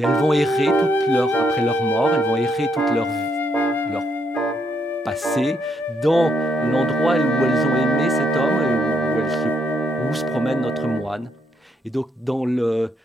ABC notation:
X:1
M:4/4
L:1/8
Q:1/4=37
K:Eb
V:1 name="Flute"
g4 f2 d2 | e8 |]
V:2 name="Oboe"
B B B B A A A A | G8 |]
V:3 name="French horn"
G2 B2 D2 F z | E,8 |]
V:4 name="Clarinet"
E E E E D D D D | B,8 |]
V:5 name="Bassoon" clef=bass
B,, B,, B,, B,, B,, B,, B,, B,, | E,,8 |]